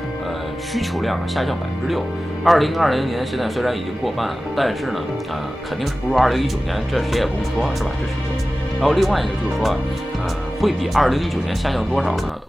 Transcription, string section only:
0, 0, Header, 1, 2, 480
1, 0, Start_track
1, 0, Tempo, 631579
1, 616, Time_signature, 4, 2, 24, 8
1, 9344, End_track
2, 0, Start_track
2, 0, Title_t, "String section"
2, 0, Program_c, 0, 48
2, 0, Note_on_c, 0, 51, 81
2, 0, Note_on_c, 0, 60, 65
2, 0, Note_on_c, 0, 70, 67
2, 0, Note_on_c, 0, 74, 88
2, 617, Note_off_c, 0, 70, 0
2, 619, Note_off_c, 0, 74, 0
2, 792, Note_on_c, 0, 57, 77
2, 837, Note_on_c, 0, 67, 71
2, 911, Note_on_c, 0, 74, 72
2, 1428, Note_off_c, 0, 60, 0
2, 4457, Note_off_c, 0, 57, 0
2, 4711, Note_on_c, 0, 70, 81
2, 4765, Note_on_c, 0, 60, 92
2, 5396, Note_off_c, 0, 67, 0
2, 8297, Note_off_c, 0, 70, 0
2, 8599, Note_on_c, 0, 57, 90
2, 8856, Note_on_c, 0, 67, 78
2, 9344, Note_off_c, 0, 51, 0
2, 9344, Note_off_c, 0, 57, 0
2, 9344, Note_off_c, 0, 60, 0
2, 9344, Note_off_c, 0, 67, 0
2, 9344, Note_off_c, 0, 74, 0
2, 9344, End_track
0, 0, End_of_file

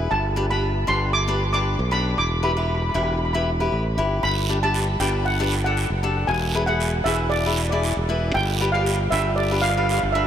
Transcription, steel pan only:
0, 0, Header, 1, 2, 480
1, 0, Start_track
1, 0, Key_signature, 1, "major"
1, 0, Tempo, 515021
1, 105, Time_signature, 4, 2, 24, 8
1, 9566, End_track
2, 0, Start_track
2, 0, Title_t, "Steel pan"
2, 0, Program_c, 0, 114
2, 101, Note_on_c, 0, 81, 97
2, 443, Note_off_c, 0, 81, 0
2, 470, Note_on_c, 0, 83, 80
2, 822, Note_on_c, 0, 84, 98
2, 835, Note_off_c, 0, 83, 0
2, 1055, Note_on_c, 0, 86, 125
2, 1070, Note_off_c, 0, 84, 0
2, 1413, Note_off_c, 0, 86, 0
2, 1424, Note_on_c, 0, 86, 100
2, 1788, Note_on_c, 0, 83, 104
2, 1792, Note_off_c, 0, 86, 0
2, 2033, Note_off_c, 0, 83, 0
2, 2033, Note_on_c, 0, 86, 104
2, 2252, Note_off_c, 0, 86, 0
2, 2276, Note_on_c, 0, 83, 82
2, 2338, Note_off_c, 0, 83, 0
2, 2352, Note_on_c, 0, 83, 56
2, 2408, Note_off_c, 0, 83, 0
2, 2419, Note_on_c, 0, 83, 62
2, 2475, Note_off_c, 0, 83, 0
2, 2488, Note_on_c, 0, 83, 49
2, 2546, Note_off_c, 0, 83, 0
2, 2562, Note_on_c, 0, 83, 65
2, 2621, Note_off_c, 0, 83, 0
2, 2632, Note_on_c, 0, 83, 55
2, 2684, Note_off_c, 0, 83, 0
2, 2695, Note_on_c, 0, 83, 58
2, 2749, Note_off_c, 0, 83, 0
2, 2761, Note_on_c, 0, 83, 55
2, 2816, Note_off_c, 0, 83, 0
2, 2827, Note_on_c, 0, 83, 63
2, 2891, Note_off_c, 0, 83, 0
2, 2907, Note_on_c, 0, 83, 54
2, 2960, Note_off_c, 0, 83, 0
2, 2972, Note_on_c, 0, 83, 54
2, 3018, Note_off_c, 0, 83, 0
2, 3029, Note_on_c, 0, 83, 58
2, 3095, Note_off_c, 0, 83, 0
2, 3106, Note_on_c, 0, 83, 73
2, 3167, Note_off_c, 0, 83, 0
2, 3944, Note_on_c, 0, 83, 116
2, 4314, Note_on_c, 0, 81, 92
2, 4320, Note_off_c, 0, 83, 0
2, 4660, Note_on_c, 0, 79, 87
2, 4676, Note_off_c, 0, 81, 0
2, 4896, Note_on_c, 0, 78, 89
2, 4909, Note_off_c, 0, 79, 0
2, 5240, Note_off_c, 0, 78, 0
2, 5260, Note_on_c, 0, 78, 81
2, 5594, Note_off_c, 0, 78, 0
2, 5847, Note_on_c, 0, 80, 106
2, 6210, Note_on_c, 0, 78, 92
2, 6232, Note_off_c, 0, 80, 0
2, 6548, Note_off_c, 0, 78, 0
2, 6562, Note_on_c, 0, 76, 88
2, 6800, Note_on_c, 0, 74, 102
2, 6820, Note_off_c, 0, 76, 0
2, 7160, Note_off_c, 0, 74, 0
2, 7171, Note_on_c, 0, 74, 77
2, 7508, Note_off_c, 0, 74, 0
2, 7776, Note_on_c, 0, 79, 104
2, 8119, Note_off_c, 0, 79, 0
2, 8127, Note_on_c, 0, 77, 85
2, 8466, Note_off_c, 0, 77, 0
2, 8485, Note_on_c, 0, 76, 102
2, 8722, Note_on_c, 0, 74, 98
2, 8741, Note_off_c, 0, 76, 0
2, 8962, Note_on_c, 0, 77, 109
2, 8980, Note_off_c, 0, 74, 0
2, 9023, Note_off_c, 0, 77, 0
2, 9034, Note_on_c, 0, 77, 83
2, 9102, Note_off_c, 0, 77, 0
2, 9113, Note_on_c, 0, 77, 87
2, 9156, Note_off_c, 0, 77, 0
2, 9167, Note_on_c, 0, 77, 72
2, 9235, Note_off_c, 0, 77, 0
2, 9246, Note_on_c, 0, 77, 80
2, 9299, Note_off_c, 0, 77, 0
2, 9311, Note_on_c, 0, 77, 70
2, 9393, Note_off_c, 0, 77, 0
2, 9435, Note_on_c, 0, 76, 101
2, 9566, Note_off_c, 0, 76, 0
2, 9566, End_track
0, 0, End_of_file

